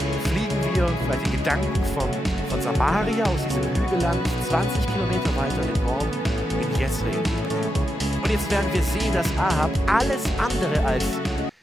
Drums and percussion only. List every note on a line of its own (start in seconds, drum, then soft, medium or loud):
0.00 closed hi-hat medium
0.13 closed hi-hat soft
0.25 kick loud
0.25 snare loud
0.25 closed hi-hat medium
0.38 closed hi-hat soft
0.50 closed hi-hat medium
0.63 closed hi-hat soft
0.75 kick loud
0.75 closed hi-hat medium
0.88 snare soft
0.88 closed hi-hat soft
1.13 closed hi-hat soft
1.25 kick loud
1.25 snare loud
1.25 closed hi-hat medium
1.38 closed hi-hat soft
1.50 closed hi-hat medium
1.63 closed hi-hat soft
1.75 kick loud
1.75 closed hi-hat medium
1.88 closed hi-hat soft
2.00 closed hi-hat medium
2.13 closed hi-hat soft
2.25 kick loud
2.25 snare loud
2.25 closed hi-hat medium
2.38 closed hi-hat soft
2.50 closed hi-hat medium
2.63 closed hi-hat soft
2.75 kick loud
2.75 closed hi-hat medium
2.88 closed hi-hat soft
3.13 closed hi-hat soft
3.25 kick loud
3.25 snare loud
3.25 closed hi-hat medium
3.38 closed hi-hat soft
3.50 closed hi-hat medium
3.63 closed hi-hat soft
3.75 kick loud
3.75 closed hi-hat medium
3.88 closed hi-hat soft
4.00 closed hi-hat medium
4.13 closed hi-hat soft
4.25 kick loud
4.25 snare loud
4.25 closed hi-hat medium
4.38 closed hi-hat soft
4.50 closed hi-hat medium
4.63 closed hi-hat soft
4.75 kick loud
4.75 closed hi-hat medium
4.88 snare soft
4.88 closed hi-hat soft
5.13 closed hi-hat soft
5.25 kick loud
5.25 snare loud
5.25 closed hi-hat medium
5.38 closed hi-hat soft
5.50 closed hi-hat medium
5.63 closed hi-hat soft
5.75 kick loud
5.75 closed hi-hat medium
5.88 closed hi-hat soft
6.00 closed hi-hat medium
6.13 closed hi-hat soft
6.25 kick loud
6.25 snare loud
6.25 closed hi-hat medium
6.38 closed hi-hat soft
6.50 closed hi-hat medium
6.63 closed hi-hat soft
6.75 kick loud
6.75 closed hi-hat medium
6.88 closed hi-hat soft
7.13 closed hi-hat soft
7.25 kick loud
7.25 snare loud
7.25 closed hi-hat medium
7.38 closed hi-hat soft
7.50 closed hi-hat medium
7.63 closed hi-hat soft
7.75 kick loud
7.75 closed hi-hat medium
7.88 closed hi-hat soft
8.00 open hi-hat loud
8.13 closed hi-hat soft
8.25 kick loud
8.25 snare loud
8.25 closed hi-hat medium
8.38 closed hi-hat soft
8.50 open hi-hat medium
8.63 closed hi-hat soft
8.75 kick loud
8.75 closed hi-hat medium
8.88 snare soft
8.88 closed hi-hat soft
9.00 open hi-hat loud
9.13 closed hi-hat soft
9.25 kick loud
9.25 snare loud
9.25 closed hi-hat medium
9.38 closed hi-hat soft
9.50 open hi-hat medium
9.63 closed hi-hat soft
9.75 kick loud
9.75 closed hi-hat medium
9.88 closed hi-hat soft
10.00 open hi-hat loud
10.13 closed hi-hat soft
10.25 kick loud
10.25 snare loud
10.25 closed hi-hat medium
10.38 closed hi-hat soft
10.50 open hi-hat medium
10.63 closed hi-hat soft
10.75 kick loud
10.75 closed hi-hat medium
10.88 closed hi-hat soft
11.00 open hi-hat loud
11.13 closed hi-hat soft
11.25 kick loud
11.25 snare loud
11.25 closed hi-hat medium
11.38 closed hi-hat soft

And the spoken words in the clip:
fliegen wir vielleicht in Gedanken vom, von Samaria aus diesem Hügelland 20 Kilometer weiter in den Norden in die Jezreel-Ebene. Und jetzt werden wir sehen, dass Ahab alles andere als